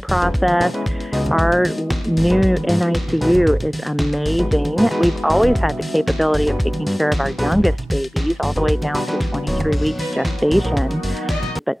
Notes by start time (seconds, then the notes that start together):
0.08 E1, open hi-hat, high conga
0.21 E1 G#3 B3 C#4 E4 B4, closed hi-hat
0.34 kick, closed hi-hat
0.48 closed hi-hat, high conga
0.60 G#3 B3 C#4 E4 B4, open hi-hat, low conga
0.74 G#3 B3 C#4 E4 B4, closed hi-hat
0.86 kick, closed hi-hat, high conga
1.00 closed hi-hat
1.12 C#2 G#3 B3 D#4 F#4 D#5, open hi-hat
1.26 closed hi-hat, high conga, low conga
1.38 G#1, kick, closed hi-hat
1.52 closed hi-hat, low conga
1.65 open hi-hat, high conga
1.78 closed hi-hat
1.90 kick, snare, closed hi-hat
2.04 closed hi-hat, high bongo
2.17 G#1, open hi-hat, high conga
2.30 G#1 G#3 B3 D#4 F#4 B4, closed hi-hat
2.43 kick, closed hi-hat
2.57 closed hi-hat, high conga
2.69 G#2, open hi-hat
2.83 closed hi-hat
2.94 kick, snare, closed hi-hat, high conga
3.08 snare, closed hi-hat, low conga
3.21 B1 G#3 B3 D#4 F#4 B4, open hi-hat
3.34 F#1, closed hi-hat, high conga, low conga
3.47 G#1, kick, closed hi-hat
3.60 closed hi-hat, low conga
3.73 open hi-hat, high conga
3.87 closed hi-hat
3.99 kick, snare, closed hi-hat
4.13 closed hi-hat
4.25 G#1, open hi-hat, high conga
4.39 G#1 G#3 B3 D#4 F#4 B4, closed hi-hat
4.51 kick, closed hi-hat
4.65 closed hi-hat, high conga
4.78 G#2 G#3 B3 D#4 F#4 B4, open hi-hat, low conga
4.91 G#3 B3 D#4 F#4 B4, snare, closed hi-hat
5.03 kick, snare, closed hi-hat, high bongo, high conga
5.17 closed hi-hat
5.29 G1 G3 B3 D4 F#4 E5, open hi-hat
5.43 D1, closed hi-hat, high conga, low conga
5.55 G1, kick, closed hi-hat
5.69 closed hi-hat, low conga
5.81 open hi-hat, high conga
5.95 closed hi-hat
6.08 kick, snare, closed hi-hat
6.20 closed hi-hat, high bongo
6.34 G1, open hi-hat, high conga
6.47 G1 G3 B3 D4 F#4 B4, closed hi-hat
6.60 kick, closed hi-hat
6.73 closed hi-hat, high conga
6.86 G2, open hi-hat
7.00 closed hi-hat
7.12 kick, snare, closed hi-hat, high conga
7.25 snare, closed hi-hat, low conga
7.38 B1 G3 B3 D4 F#4 B4, open hi-hat
7.52 D1, closed hi-hat, high conga, low conga
7.64 G1, kick, closed hi-hat
7.78 closed hi-hat, low conga
7.90 kick, open hi-hat, high conga
8.04 closed hi-hat
8.16 kick, snare, closed hi-hat
8.30 closed hi-hat, high bongo
8.43 G1, open hi-hat, high conga
8.56 G1 G3 B3 D4 F#4 B4, closed hi-hat
8.68 kick, closed hi-hat
8.82 closed hi-hat, high conga
8.94 G3 B3 D4 F#4 B4, open hi-hat, low conga
9.08 G3 B3 D4 F#4 B4, snare, closed hi-hat
9.20 kick, snare, closed hi-hat, high bongo, high conga
9.34 closed hi-hat, high tom
9.46 D1 F#3 A#3 B3 D#4 C#5, open hi-hat, high bongo
9.59 closed hi-hat, mid tom, high conga, low conga
9.73 B1 D#4 F#4, kick, closed hi-hat, crash
9.86 closed hi-hat, low conga
9.99 B4, open hi-hat, high conga
10.13 B4, closed hi-hat
10.25 kick, snare, closed hi-hat
10.38 closed hi-hat, high bongo
10.51 B1, open hi-hat, high conga
10.64 B1 F#3 A#3 B3 D#4 A#4, closed hi-hat
10.77 kick, closed hi-hat
10.91 closed hi-hat, high conga
11.03 F#1, open hi-hat
11.17 closed hi-hat
11.29 D#5, kick, snare, closed hi-hat, high conga
11.42 snare, closed hi-hat, low conga
11.55 D#2 F#3 A#3 B3, open hi-hat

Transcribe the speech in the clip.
process. Our new NICU is amazing. We've always had the capability of taking care of our youngest babies all the way down to 23 weeks gestation. But